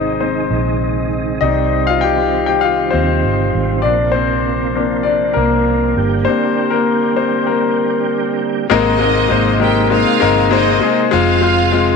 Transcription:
Already playing: fingered electric bass G#1, tonewheel organ C3 D#3 G#3 D#4, grand piano G#3 C4 D#4 C5 D#5
0.20 grand piano C4 C5
0.50 fingered electric bass A#1
1.41 fingered electric bass C2, grand piano D#3 C4 D#4 D5 D#5, tonewheel organ G3 C4
1.87 grand piano F4 F5
2.01 grand piano G4 G5
2.46 grand piano G4 G5
2.61 grand piano F4 F5
2.91 fingered electric bass D#2, grand piano C4 C5
3.24 fingered electric bass G1
3.55 fingered electric bass G#1
3.82 fingered electric bass A#1, tonewheel organ C3 F3 A#3, grand piano D4 D5
4.12 grand piano C4 C5
4.75 grand piano A#3 C4 D4
5.03 grand piano D4 D5
5.33 fingered electric bass C2, grand piano A#3 A#4
5.97 fingered electric bass G1, tonewheel organ D3 G3 G4
6.25 grand piano G3 A#3 C4 D4 C5
6.70 grand piano A#3 A#4
7.16 grand piano C4 C5
7.47 grand piano A#3 A#4
8.69 fingered electric bass G#1, grand piano G#2 G#3 A#3 C4 D#4 A#4, tonewheel organ C3 G#3 A#3 D#4, violin section D#4 D#5
8.99 grand piano G#3 A#3 C4 D#4 A#4
9.29 fingered electric bass G#1, grand piano G#3 A#3 C4 D#4 C5
9.60 grand piano G#3 A#3 C4 D#4 A#4, violin section G4 G5
9.90 grand piano G#3 A#3 C4 D#4 C5, violin section F4 F5
10.20 fingered electric bass G1, grand piano G#3 A#3 C4 D#4 A#4
10.51 grand piano G#3 A#3 C4 D#4 C5, violin section D#4 D#5
10.81 grand piano G#3 A#3 C4 D#4 G#4
11.11 fingered electric bass F1, tonewheel organ C3 F3 F4, grand piano G#3 C4 F4, violin section F4 F5
11.41 grand piano G#3 C4 F4
11.72 grand piano G#3 C4 F4

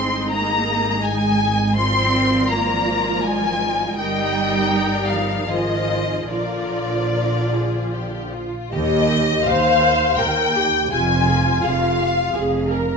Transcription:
Already playing: double bass section G#1, viola section G#3 D#4, cello section C4, violin section G#4 D#5 C6
0.31 cello section A#3, violin section A#5
1.05 cello section G#3, violin section G#5
1.77 viola section F3 F4, cello section C4, violin section A#4 D5 C6
2.51 cello section A#3, violin section A#5
3.24 cello section G#3, violin section G#5
3.98 double bass section G1, cello section G3, viola section G3 D#4, violin section A#4 D#5 G5
4.74 violin section D5
5.10 cello section F3, violin section F5
5.49 double bass section G#1, cello section D#3, viola section F3 F4, violin section G#4 C5 D#5
6.29 double bass section A#1, cello section D3, viola section F3 F4, violin section F4 A#4 D5
7.13 violin section A#4
7.52 violin section G#4
7.93 violin section G4
8.33 violin section F4
8.72 cello section D#2, double bass section D#2, violin section G4 D#5, viola section G4
9.10 violin section G4
9.45 cello section D#2, double bass section D#2, violin section G4 F5, viola section C5
9.81 violin section G4
10.17 cello section D#2, double bass section D#2, violin section G4 G5, viola section A#4
10.54 violin section G4, viola section G4
10.91 double bass section F1, cello section F2, viola section F4, violin section G#4 G#5
11.27 violin section G#4
11.63 double bass section F1, cello section F2, violin section G#4 F5
11.99 violin section G#4
12.34 double bass section F1, cello section F2, violin section G#4, viola section G#4
12.71 violin section G#4, viola section A#4

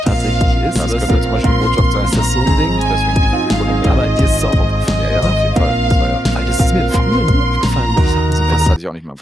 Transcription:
0.06 fingered electric bass A#1, grand piano A#2 C4 F4 A#4, flute section A#4 C5 F5 C6 F6, violin section F5, kick, closed hi-hat, crash
0.41 kick, closed hi-hat
0.75 fingered electric bass A#1, violin section F5, snare, closed hi-hat
1.08 fingered electric bass A#1, grand piano C4 F4 A#4, kick, closed hi-hat
1.43 fingered electric bass A#1, grand piano C4 F4 A#4, violin section C6, kick, closed hi-hat
1.61 snare
1.78 fingered electric bass A#1, kick, closed hi-hat
2.13 fingered electric bass A#1, violin section A#5, snare, closed hi-hat
2.46 fingered electric bass G#1, grand piano G#2 C4 D#4 G#4, flute section G#4 D#5 D#6, kick, open hi-hat
2.81 violin section G#5, closed hi-hat
3.16 kick, closed hi-hat
3.32 grand piano C4 D#4 F4
3.50 fingered electric bass G#1, violin section F5, snare, closed hi-hat
3.66 grand piano C4 D#4 G#4
3.84 fingered electric bass G#1, violin section D#5, kick, closed hi-hat
4.19 fingered electric bass G#1, kick, closed hi-hat
4.37 snare
4.53 fingered electric bass G#1, kick, closed hi-hat
4.88 fingered electric bass G#1, violin section D#5, snare, closed hi-hat
5.22 fingered electric bass G#1, open hi-hat
5.55 fingered electric bass A#1, grand piano A#2 C4 F4 A#4, flute section A#4 F5 F6, violin section F5, kick, closed hi-hat
5.90 kick, closed hi-hat
6.25 fingered electric bass A#1, violin section F5, snare, closed hi-hat
6.58 fingered electric bass A#1, grand piano C4 F4 A#4, kick, closed hi-hat
6.93 fingered electric bass A#1, grand piano C4 F4 A#4, violin section C6, kick, closed hi-hat
7.12 snare
7.28 fingered electric bass A#1, kick, closed hi-hat
7.63 fingered electric bass A#1, violin section A#5, snare, closed hi-hat
7.96 fingered electric bass D#2, grand piano D#3 D#4 F#4 A#4, flute section A#4 D#5 F#5 D#6 F#6, kick, open hi-hat
8.32 violin section A#5, closed hi-hat
8.66 kick, closed hi-hat

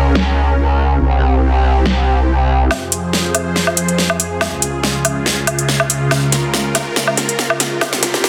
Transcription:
Already playing: wobble bass C#2, supersaw synth C#3 C#4 A#4 F5
0.15 snare
1.00 wobble bass C2, supersaw synth C3 C4 G4
1.86 snare
2.71 supersaw synth F2 F3 G#4 C5, snare, low woodblock
2.92 closed hi-hat
3.13 snare
3.35 closed hi-hat, low woodblock
3.56 snare
3.67 low woodblock
3.77 closed hi-hat
3.88 closed hi-hat
3.98 snare
4.10 low woodblock
4.20 closed hi-hat
4.41 supersaw synth C#2 C#3 F4, snare, low woodblock
4.62 closed hi-hat
4.84 snare
5.05 closed hi-hat, low woodblock
5.26 snare
5.47 closed hi-hat, low woodblock
5.59 closed hi-hat
5.69 snare
5.80 low woodblock
5.90 closed hi-hat
6.11 supersaw synth A#4, snare, low woodblock
6.32 snare, closed hi-hat
6.54 snare
6.75 snare, closed hi-hat, low woodblock
6.96 snare
7.08 low woodblock
7.17 snare, closed hi-hat
7.29 closed hi-hat
7.39 snare
7.50 low woodblock
7.60 snare, closed hi-hat
7.81 supersaw synth C2 C3 G4, snare, low woodblock
7.93 snare
8.03 snare, closed hi-hat
8.14 snare
8.24 snare

